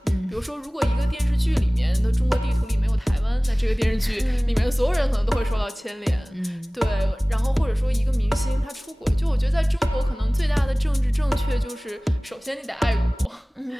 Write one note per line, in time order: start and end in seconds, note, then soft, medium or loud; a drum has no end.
0.07 kick loud
0.07 cabasa soft
0.45 cabasa medium
0.63 cabasa soft
0.82 1.10 A#1 medium
0.82 kick loud
0.82 snare medium
0.82 cabasa soft
1.01 cabasa soft
1.19 2.62 A#1 medium
1.19 cabasa medium
1.57 kick medium
1.57 cabasa soft
1.76 cabasa soft
1.95 cabasa medium
2.14 cabasa soft
2.32 kick medium
2.32 snare medium
2.32 cabasa soft
2.51 cabasa soft
2.53 cabasa soft
2.56 cabasa soft
2.58 cabasa soft
2.60 cabasa soft
2.63 cabasa soft
2.65 cabasa soft
2.67 2.97 G#1 medium
2.67 cabasa soft
2.70 cabasa medium
2.88 cabasa soft
3.07 3.74 F1 medium
3.07 kick loud
3.07 cabasa soft
3.16 cabasa soft
3.44 cabasa medium
3.82 4.10 D1 medium
3.82 kick loud
3.82 cabasa soft
4.01 cabasa soft
4.13 cabasa soft
4.19 5.62 F1 medium
4.19 cabasa medium
4.25 cabasa soft
4.38 cabasa soft
4.57 kick medium
4.57 cabasa soft
4.75 cabasa soft
4.94 cabasa medium
5.13 cabasa soft
5.32 kick medium
5.32 snare loud
5.32 cabasa soft
5.51 cabasa soft
5.69 cabasa medium
5.88 cabasa soft
6.07 kick loud
6.07 cabasa soft
6.25 cabasa soft
6.44 cabasa medium
6.63 cabasa soft
6.81 7.10 G1 medium
6.81 kick medium
6.81 snare medium
6.81 cabasa soft
7.00 cabasa soft
7.19 8.62 G1 medium
7.19 cabasa soft
7.32 cabasa soft
7.38 cabasa soft
7.44 cabasa medium
7.57 kick medium
7.94 cabasa medium
8.13 cabasa soft
8.32 kick medium
8.32 snare medium
8.32 cabasa soft
8.51 cabasa soft
8.70 cabasa medium
8.74 cabasa soft
8.79 cabasa soft
8.84 cabasa soft
8.88 cabasa soft
9.07 9.74 G1 medium
9.07 kick loud
9.07 cabasa soft
9.26 cabasa soft
9.63 cabasa soft
9.82 10.10 F1 medium
9.82 kick loud
9.82 snare medium
9.82 cabasa soft
10.01 cabasa soft
10.19 11.62 G1 medium
10.38 cabasa soft
10.57 kick medium
10.57 cabasa soft
10.76 cabasa soft
10.94 cabasa medium
11.13 cabasa soft
11.32 kick medium
11.32 snare medium
11.32 cabasa soft
11.51 cabasa soft
11.69 cabasa medium
11.88 cabasa soft
12.07 kick medium
12.26 cabasa soft
12.45 cabasa medium
12.63 cabasa soft
12.82 13.10 A#1 medium
12.82 kick loud
12.82 snare medium
12.91 cabasa soft
13.19 13.25 C2 medium
13.19 cabasa medium